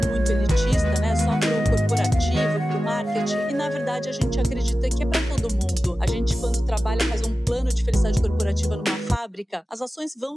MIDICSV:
0, 0, Header, 1, 6, 480
1, 0, Start_track
1, 0, Tempo, 465116
1, 510, Time_signature, 4, 2, 24, 8
1, 9461, End_track
2, 0, Start_track
2, 0, Title_t, "Flute"
2, 0, Program_c, 0, 73
2, 0, Note_on_c, 0, 73, 84
2, 469, Note_off_c, 0, 73, 0
2, 511, Note_on_c, 0, 71, 102
2, 730, Note_off_c, 0, 71, 0
2, 751, Note_on_c, 0, 75, 84
2, 1089, Note_off_c, 0, 75, 0
2, 1111, Note_on_c, 0, 77, 76
2, 1330, Note_off_c, 0, 77, 0
2, 1350, Note_on_c, 0, 78, 76
2, 1460, Note_off_c, 0, 78, 0
2, 1470, Note_on_c, 0, 75, 87
2, 1921, Note_off_c, 0, 75, 0
2, 1950, Note_on_c, 0, 78, 91
2, 2169, Note_off_c, 0, 78, 0
2, 2191, Note_on_c, 0, 77, 80
2, 2410, Note_off_c, 0, 77, 0
2, 2430, Note_on_c, 0, 75, 105
2, 2650, Note_off_c, 0, 75, 0
2, 2671, Note_on_c, 0, 78, 81
2, 2890, Note_off_c, 0, 78, 0
2, 2910, Note_on_c, 0, 75, 83
2, 3129, Note_off_c, 0, 75, 0
2, 3150, Note_on_c, 0, 77, 98
2, 3369, Note_off_c, 0, 77, 0
2, 3390, Note_on_c, 0, 75, 90
2, 3609, Note_off_c, 0, 75, 0
2, 3632, Note_on_c, 0, 73, 82
2, 4310, Note_off_c, 0, 73, 0
2, 9461, End_track
3, 0, Start_track
3, 0, Title_t, "Synth keys"
3, 0, Program_c, 1, 88
3, 0, Control_c, 1, 64, 127
3, 0, Note_on_c, 1, 49, 75
3, 0, Note_on_c, 1, 58, 65
3, 0, Note_on_c, 1, 65, 78
3, 0, Note_on_c, 1, 70, 85
3, 194, Note_off_c, 1, 49, 0
3, 199, Note_off_c, 1, 58, 0
3, 203, Note_off_c, 1, 65, 0
3, 207, Note_off_c, 1, 70, 0
3, 503, Note_on_c, 1, 51, 101
3, 511, Note_on_c, 1, 56, 92
3, 520, Note_on_c, 1, 66, 92
3, 523, Control_c, 1, 64, 0
3, 529, Note_on_c, 1, 71, 113
3, 694, Control_c, 1, 64, 127
3, 796, Note_off_c, 1, 51, 0
3, 801, Note_off_c, 1, 56, 0
3, 805, Note_off_c, 1, 66, 0
3, 809, Note_off_c, 1, 71, 0
3, 861, Note_on_c, 1, 51, 76
3, 869, Note_on_c, 1, 56, 74
3, 878, Note_on_c, 1, 66, 69
3, 886, Note_on_c, 1, 71, 86
3, 1155, Note_off_c, 1, 51, 0
3, 1160, Note_off_c, 1, 56, 0
3, 1164, Note_off_c, 1, 66, 0
3, 1168, Note_off_c, 1, 71, 0
3, 1218, Note_on_c, 1, 51, 76
3, 1227, Note_on_c, 1, 56, 66
3, 1236, Note_on_c, 1, 66, 69
3, 1244, Note_on_c, 1, 71, 84
3, 1321, Note_off_c, 1, 51, 0
3, 1325, Note_off_c, 1, 56, 0
3, 1330, Note_off_c, 1, 66, 0
3, 1334, Note_off_c, 1, 71, 0
3, 1335, Note_on_c, 1, 51, 80
3, 1343, Note_on_c, 1, 56, 68
3, 1352, Note_on_c, 1, 66, 66
3, 1360, Note_on_c, 1, 71, 85
3, 2116, Note_off_c, 1, 51, 0
3, 2120, Note_off_c, 1, 56, 0
3, 2124, Note_off_c, 1, 66, 0
3, 2128, Note_off_c, 1, 71, 0
3, 2420, Note_on_c, 1, 51, 104
3, 2429, Note_on_c, 1, 56, 94
3, 2437, Note_on_c, 1, 66, 92
3, 2446, Note_on_c, 1, 73, 114
3, 2715, Note_off_c, 1, 51, 0
3, 2720, Note_off_c, 1, 56, 0
3, 2724, Note_off_c, 1, 66, 0
3, 2728, Note_off_c, 1, 73, 0
3, 2775, Note_on_c, 1, 51, 80
3, 2784, Note_on_c, 1, 56, 69
3, 2792, Note_on_c, 1, 66, 73
3, 2801, Note_on_c, 1, 73, 86
3, 3169, Note_off_c, 1, 51, 0
3, 3174, Note_off_c, 1, 56, 0
3, 3178, Note_off_c, 1, 66, 0
3, 3182, Note_off_c, 1, 73, 0
3, 3258, Note_on_c, 1, 51, 78
3, 3266, Note_on_c, 1, 56, 73
3, 3275, Note_on_c, 1, 66, 77
3, 3284, Note_on_c, 1, 68, 85
3, 4037, Note_off_c, 1, 51, 0
3, 4042, Note_off_c, 1, 56, 0
3, 4046, Note_off_c, 1, 66, 0
3, 4050, Note_off_c, 1, 68, 0
3, 4341, Note_on_c, 1, 49, 102
3, 4350, Note_on_c, 1, 58, 90
3, 4358, Note_on_c, 1, 65, 86
3, 4362, Control_c, 1, 64, 0
3, 4367, Note_on_c, 1, 70, 110
3, 4515, Control_c, 1, 64, 127
3, 4636, Note_off_c, 1, 49, 0
3, 4640, Note_off_c, 1, 58, 0
3, 4644, Note_off_c, 1, 65, 0
3, 4649, Note_off_c, 1, 70, 0
3, 4697, Note_on_c, 1, 49, 80
3, 4705, Note_on_c, 1, 58, 65
3, 4713, Note_on_c, 1, 65, 73
3, 4722, Note_on_c, 1, 70, 90
3, 4993, Note_off_c, 1, 49, 0
3, 4997, Note_off_c, 1, 58, 0
3, 5002, Note_off_c, 1, 65, 0
3, 5006, Note_off_c, 1, 70, 0
3, 5060, Note_on_c, 1, 49, 65
3, 5069, Note_on_c, 1, 58, 65
3, 5077, Note_on_c, 1, 65, 63
3, 5086, Note_on_c, 1, 73, 78
3, 5162, Note_off_c, 1, 49, 0
3, 5166, Note_off_c, 1, 58, 0
3, 5170, Note_off_c, 1, 65, 0
3, 5175, Note_off_c, 1, 73, 0
3, 5177, Note_on_c, 1, 49, 78
3, 5185, Note_on_c, 1, 58, 74
3, 5194, Note_on_c, 1, 65, 66
3, 5202, Note_on_c, 1, 70, 77
3, 5957, Note_off_c, 1, 49, 0
3, 5961, Note_off_c, 1, 58, 0
3, 5965, Note_off_c, 1, 65, 0
3, 5970, Note_off_c, 1, 70, 0
3, 6258, Note_on_c, 1, 49, 106
3, 6267, Note_on_c, 1, 58, 96
3, 6276, Note_on_c, 1, 65, 92
3, 6284, Note_on_c, 1, 70, 102
3, 6554, Note_off_c, 1, 49, 0
3, 6559, Note_off_c, 1, 58, 0
3, 6563, Note_off_c, 1, 65, 0
3, 6567, Note_off_c, 1, 70, 0
3, 6614, Note_on_c, 1, 49, 78
3, 6623, Note_on_c, 1, 58, 76
3, 6632, Note_on_c, 1, 65, 77
3, 6640, Note_on_c, 1, 70, 90
3, 7009, Note_off_c, 1, 49, 0
3, 7013, Note_off_c, 1, 58, 0
3, 7017, Note_off_c, 1, 65, 0
3, 7022, Note_off_c, 1, 70, 0
3, 7092, Note_on_c, 1, 49, 71
3, 7101, Note_on_c, 1, 58, 65
3, 7110, Note_on_c, 1, 65, 77
3, 7118, Note_on_c, 1, 70, 82
3, 7874, Note_off_c, 1, 49, 0
3, 7879, Note_off_c, 1, 58, 0
3, 7883, Note_off_c, 1, 65, 0
3, 7887, Note_off_c, 1, 70, 0
3, 8182, Note_on_c, 1, 51, 100
3, 8191, Note_on_c, 1, 56, 89
3, 8200, Note_on_c, 1, 66, 90
3, 8205, Control_c, 1, 64, 0
3, 8208, Note_on_c, 1, 71, 108
3, 8377, Control_c, 1, 64, 127
3, 8476, Note_off_c, 1, 51, 0
3, 8481, Note_off_c, 1, 56, 0
3, 8485, Note_off_c, 1, 66, 0
3, 8489, Note_off_c, 1, 71, 0
3, 8540, Note_on_c, 1, 51, 71
3, 8549, Note_on_c, 1, 56, 71
3, 8557, Note_on_c, 1, 66, 69
3, 8566, Note_on_c, 1, 71, 85
3, 8835, Note_off_c, 1, 51, 0
3, 8839, Note_off_c, 1, 56, 0
3, 8844, Note_off_c, 1, 66, 0
3, 8848, Note_off_c, 1, 71, 0
3, 8898, Note_on_c, 1, 51, 72
3, 8906, Note_on_c, 1, 56, 63
3, 8914, Note_on_c, 1, 66, 66
3, 8923, Note_on_c, 1, 71, 75
3, 9001, Note_off_c, 1, 51, 0
3, 9005, Note_off_c, 1, 56, 0
3, 9009, Note_off_c, 1, 66, 0
3, 9013, Note_off_c, 1, 71, 0
3, 9014, Note_on_c, 1, 51, 78
3, 9023, Note_on_c, 1, 56, 65
3, 9031, Note_on_c, 1, 66, 66
3, 9040, Note_on_c, 1, 71, 83
3, 9461, Note_off_c, 1, 51, 0
3, 9461, Note_off_c, 1, 56, 0
3, 9461, Note_off_c, 1, 66, 0
3, 9461, Note_off_c, 1, 71, 0
3, 9461, End_track
4, 0, Start_track
4, 0, Title_t, "Analog synth pad"
4, 0, Program_c, 2, 89
4, 0, Note_on_c, 2, 49, 82
4, 0, Note_on_c, 2, 53, 77
4, 0, Note_on_c, 2, 56, 77
4, 0, Note_on_c, 2, 65, 93
4, 471, Note_off_c, 2, 49, 0
4, 472, Note_off_c, 2, 53, 0
4, 472, Note_off_c, 2, 65, 0
4, 511, Note_on_c, 2, 51, 87
4, 511, Note_on_c, 2, 66, 93
4, 512, Note_on_c, 2, 59, 78
4, 2412, Note_off_c, 2, 66, 0
4, 2431, Note_on_c, 2, 68, 93
4, 4309, Note_off_c, 2, 56, 0
4, 4312, Note_off_c, 2, 51, 0
4, 4313, Note_off_c, 2, 59, 0
4, 4331, Note_off_c, 2, 68, 0
4, 9461, End_track
5, 0, Start_track
5, 0, Title_t, "808-style bass"
5, 0, Program_c, 3, 38
5, 31, Note_on_c, 3, 34, 104
5, 491, Note_off_c, 3, 34, 0
5, 510, Note_on_c, 3, 32, 117
5, 741, Note_off_c, 3, 32, 0
5, 750, Note_on_c, 3, 39, 104
5, 1326, Note_off_c, 3, 39, 0
5, 1711, Note_on_c, 3, 44, 105
5, 2171, Note_off_c, 3, 44, 0
5, 2190, Note_on_c, 3, 39, 105
5, 2420, Note_off_c, 3, 39, 0
5, 4350, Note_on_c, 3, 34, 114
5, 4581, Note_off_c, 3, 34, 0
5, 4590, Note_on_c, 3, 34, 99
5, 5512, Note_off_c, 3, 34, 0
5, 5551, Note_on_c, 3, 34, 109
5, 5790, Note_on_c, 3, 41, 94
5, 5806, Note_off_c, 3, 34, 0
5, 5910, Note_on_c, 3, 34, 100
5, 5926, Note_off_c, 3, 41, 0
5, 6024, Note_off_c, 3, 34, 0
5, 6030, Note_on_c, 3, 34, 101
5, 6260, Note_off_c, 3, 34, 0
5, 6270, Note_on_c, 3, 34, 115
5, 6501, Note_off_c, 3, 34, 0
5, 6510, Note_on_c, 3, 34, 100
5, 7669, Note_off_c, 3, 34, 0
5, 7711, Note_on_c, 3, 34, 101
5, 8171, Note_off_c, 3, 34, 0
5, 8190, Note_on_c, 3, 32, 113
5, 8420, Note_off_c, 3, 32, 0
5, 8429, Note_on_c, 3, 39, 104
5, 9006, Note_off_c, 3, 39, 0
5, 9390, Note_on_c, 3, 44, 104
5, 9461, Note_off_c, 3, 44, 0
5, 9461, End_track
6, 0, Start_track
6, 0, Title_t, "Drums"
6, 27, Note_on_c, 9, 42, 85
6, 31, Note_on_c, 9, 36, 89
6, 130, Note_off_c, 9, 42, 0
6, 134, Note_off_c, 9, 36, 0
6, 270, Note_on_c, 9, 42, 77
6, 373, Note_off_c, 9, 42, 0
6, 510, Note_on_c, 9, 36, 115
6, 510, Note_on_c, 9, 42, 90
6, 613, Note_off_c, 9, 42, 0
6, 614, Note_off_c, 9, 36, 0
6, 750, Note_on_c, 9, 36, 91
6, 750, Note_on_c, 9, 42, 82
6, 853, Note_off_c, 9, 36, 0
6, 854, Note_off_c, 9, 42, 0
6, 989, Note_on_c, 9, 42, 84
6, 1092, Note_off_c, 9, 42, 0
6, 1229, Note_on_c, 9, 42, 72
6, 1332, Note_off_c, 9, 42, 0
6, 1468, Note_on_c, 9, 39, 90
6, 1468, Note_on_c, 9, 42, 69
6, 1470, Note_on_c, 9, 38, 111
6, 1571, Note_off_c, 9, 39, 0
6, 1571, Note_off_c, 9, 42, 0
6, 1573, Note_off_c, 9, 38, 0
6, 1710, Note_on_c, 9, 42, 70
6, 1711, Note_on_c, 9, 36, 106
6, 1813, Note_off_c, 9, 42, 0
6, 1814, Note_off_c, 9, 36, 0
6, 1830, Note_on_c, 9, 42, 70
6, 1933, Note_off_c, 9, 42, 0
6, 1950, Note_on_c, 9, 42, 55
6, 2030, Note_off_c, 9, 42, 0
6, 2030, Note_on_c, 9, 42, 74
6, 2110, Note_off_c, 9, 42, 0
6, 2110, Note_on_c, 9, 42, 94
6, 2190, Note_on_c, 9, 36, 105
6, 2191, Note_off_c, 9, 42, 0
6, 2191, Note_on_c, 9, 42, 78
6, 2293, Note_off_c, 9, 36, 0
6, 2294, Note_off_c, 9, 42, 0
6, 4350, Note_on_c, 9, 36, 113
6, 4350, Note_on_c, 9, 42, 86
6, 4453, Note_off_c, 9, 36, 0
6, 4453, Note_off_c, 9, 42, 0
6, 4590, Note_on_c, 9, 36, 89
6, 4590, Note_on_c, 9, 42, 82
6, 4693, Note_off_c, 9, 36, 0
6, 4693, Note_off_c, 9, 42, 0
6, 4829, Note_on_c, 9, 42, 80
6, 4932, Note_off_c, 9, 42, 0
6, 5069, Note_on_c, 9, 42, 71
6, 5172, Note_off_c, 9, 42, 0
6, 5308, Note_on_c, 9, 39, 88
6, 5308, Note_on_c, 9, 42, 64
6, 5309, Note_on_c, 9, 38, 112
6, 5411, Note_off_c, 9, 39, 0
6, 5411, Note_off_c, 9, 42, 0
6, 5413, Note_off_c, 9, 38, 0
6, 5550, Note_on_c, 9, 42, 71
6, 5551, Note_on_c, 9, 36, 104
6, 5653, Note_off_c, 9, 42, 0
6, 5654, Note_off_c, 9, 36, 0
6, 5670, Note_on_c, 9, 42, 69
6, 5774, Note_off_c, 9, 42, 0
6, 5790, Note_on_c, 9, 42, 53
6, 5871, Note_off_c, 9, 42, 0
6, 5871, Note_on_c, 9, 42, 72
6, 5950, Note_off_c, 9, 42, 0
6, 5950, Note_on_c, 9, 42, 87
6, 6030, Note_on_c, 9, 36, 101
6, 6031, Note_off_c, 9, 42, 0
6, 6031, Note_on_c, 9, 42, 76
6, 6133, Note_off_c, 9, 36, 0
6, 6134, Note_off_c, 9, 42, 0
6, 6270, Note_on_c, 9, 36, 113
6, 6270, Note_on_c, 9, 42, 86
6, 6373, Note_off_c, 9, 36, 0
6, 6373, Note_off_c, 9, 42, 0
6, 6510, Note_on_c, 9, 36, 88
6, 6511, Note_on_c, 9, 46, 80
6, 6613, Note_off_c, 9, 36, 0
6, 6614, Note_off_c, 9, 46, 0
6, 6749, Note_on_c, 9, 42, 83
6, 6852, Note_off_c, 9, 42, 0
6, 6990, Note_on_c, 9, 42, 76
6, 7093, Note_off_c, 9, 42, 0
6, 7228, Note_on_c, 9, 39, 89
6, 7228, Note_on_c, 9, 42, 64
6, 7230, Note_on_c, 9, 38, 109
6, 7331, Note_off_c, 9, 39, 0
6, 7331, Note_off_c, 9, 42, 0
6, 7333, Note_off_c, 9, 38, 0
6, 7469, Note_on_c, 9, 42, 83
6, 7572, Note_off_c, 9, 42, 0
6, 7707, Note_on_c, 9, 42, 87
6, 7711, Note_on_c, 9, 36, 87
6, 7810, Note_off_c, 9, 42, 0
6, 7814, Note_off_c, 9, 36, 0
6, 7951, Note_on_c, 9, 42, 75
6, 8054, Note_off_c, 9, 42, 0
6, 8190, Note_on_c, 9, 36, 112
6, 8190, Note_on_c, 9, 42, 86
6, 8293, Note_off_c, 9, 36, 0
6, 8293, Note_off_c, 9, 42, 0
6, 8429, Note_on_c, 9, 36, 90
6, 8430, Note_on_c, 9, 42, 78
6, 8533, Note_off_c, 9, 36, 0
6, 8534, Note_off_c, 9, 42, 0
6, 8669, Note_on_c, 9, 42, 81
6, 8772, Note_off_c, 9, 42, 0
6, 8909, Note_on_c, 9, 42, 68
6, 9012, Note_off_c, 9, 42, 0
6, 9148, Note_on_c, 9, 39, 90
6, 9148, Note_on_c, 9, 42, 64
6, 9149, Note_on_c, 9, 38, 108
6, 9251, Note_off_c, 9, 39, 0
6, 9251, Note_off_c, 9, 42, 0
6, 9253, Note_off_c, 9, 38, 0
6, 9390, Note_on_c, 9, 36, 104
6, 9390, Note_on_c, 9, 42, 70
6, 9461, Note_off_c, 9, 36, 0
6, 9461, Note_off_c, 9, 42, 0
6, 9461, End_track
0, 0, End_of_file